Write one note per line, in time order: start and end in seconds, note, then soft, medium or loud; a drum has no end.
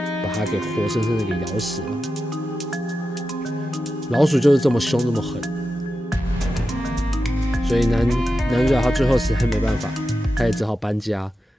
0.00 6.12 F3 medium
0.00 6.12 C4 medium
0.00 0.47 D#4 loud
0.00 6.12 G4 medium
0.00 6.12 G#4 medium
0.06 shaker soft
0.34 closed hi-hat soft
0.34 shaker medium
0.46 0.60 C4 medium
0.46 1.31 F4 loud
0.46 closed hi-hat soft
0.46 shaker soft
0.62 0.89 D#3 medium
0.62 shaker soft
0.90 1.30 D#4 medium
0.90 closed hi-hat soft
0.90 shaker medium
1.03 closed hi-hat soft
1.03 shaker soft
1.19 shaker soft
1.31 1.46 F3 medium
1.47 closed hi-hat soft
1.47 shaker medium
1.59 closed hi-hat soft
1.59 shaker medium
1.76 shaker soft
1.88 2.02 C4 medium
2.04 2.30 D#3 medium
2.04 closed hi-hat soft
2.04 shaker medium
2.16 closed hi-hat soft
2.16 shaker medium
2.32 2.72 D#4 medium
2.32 shaker soft
2.60 closed hi-hat soft
2.60 shaker medium
2.73 2.88 F3 medium
2.73 closed hi-hat soft
2.73 shaker soft
2.89 shaker soft
3.17 closed hi-hat soft
3.17 shaker medium
3.29 3.44 C4 medium
3.29 closed hi-hat soft
3.29 shaker medium
3.45 3.72 D#3 medium
3.45 shaker soft
3.73 4.13 D#4 medium
3.73 closed hi-hat soft
3.73 shaker medium
3.86 closed hi-hat soft
3.86 shaker medium
4.02 shaker soft
4.14 4.29 F3 medium
4.30 closed hi-hat soft
4.30 shaker medium
4.43 closed hi-hat soft
4.43 shaker medium
4.59 shaker soft
4.71 4.85 C4 medium
4.87 5.13 D#3 medium
4.87 closed hi-hat soft
4.87 shaker medium
4.99 closed hi-hat soft
4.99 shaker medium
5.15 5.26 D#4 medium
5.15 shaker soft
5.43 5.55 F3 medium
5.43 closed hi-hat soft
5.43 shaker medium
6.12 6.64 F1 loud
6.12 6.27 F3 loud
6.12 kick loud
6.12 closed hi-hat soft
6.12 impact medium
6.12 shaker soft
6.41 frame drum medium
6.41 shaker medium
6.56 closed hi-hat medium
6.56 mid tom medium
6.56 frame drum medium
6.56 shaker soft
6.69 7.22 A#3 medium
6.69 6.83 C4 medium
6.69 closed hi-hat soft
6.69 shaker soft
6.85 7.11 D#3 medium
6.85 shaker soft
6.97 7.55 G#1 medium
6.97 shaker medium
7.13 7.53 D#4 medium
7.13 closed hi-hat medium
7.13 shaker soft
7.26 8.13 C4 loud
7.26 finger snap medium
7.26 closed hi-hat soft
7.26 mid tom medium
7.26 shaker soft
7.42 shaker soft
7.54 8.06 D#1 medium
7.54 7.69 F3 loud
7.54 kick loud
7.54 shaker medium
7.70 closed hi-hat medium
7.70 shaker soft
7.82 closed hi-hat soft
7.82 shaker soft
7.98 kick loud
7.98 mid tom medium
8.10 9.19 F1 medium
8.10 8.25 C4 medium
8.10 8.41 F4 loud
8.10 shaker medium
8.26 8.53 D#3 medium
8.26 closed hi-hat medium
8.26 shaker soft
8.39 9.52 D#4 loud
8.39 kick loud
8.39 closed hi-hat soft
8.39 shaker soft
8.55 8.94 D#4 medium
8.67 mid tom medium
8.67 frame drum medium
8.67 shaker medium
8.83 closed hi-hat medium
8.83 shaker soft
8.96 9.11 F3 loud
8.96 closed hi-hat soft
8.96 shaker soft
9.12 shaker soft
9.24 9.76 G#1 medium
9.24 shaker medium
9.40 closed hi-hat medium
9.40 mid tom medium
9.40 shaker soft
9.52 9.66 C4 medium
9.52 finger snap medium
9.52 closed hi-hat soft
9.52 shaker soft
9.67 9.94 D#3 medium
9.67 frame drum loud
9.67 shaker soft
9.81 shaker medium
9.96 10.36 D#4 medium
9.96 closed hi-hat medium
9.96 shaker soft
10.09 closed hi-hat soft
10.09 mid tom medium
10.09 shaker soft
10.24 kick loud
10.37 10.52 F3 loud
10.37 shaker medium
10.53 closed hi-hat medium
10.53 shaker soft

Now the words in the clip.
把它给活生生的给咬死了。老鼠就是这么凶这么狠，所以男男主角他最后实在没办法，他也只好搬家。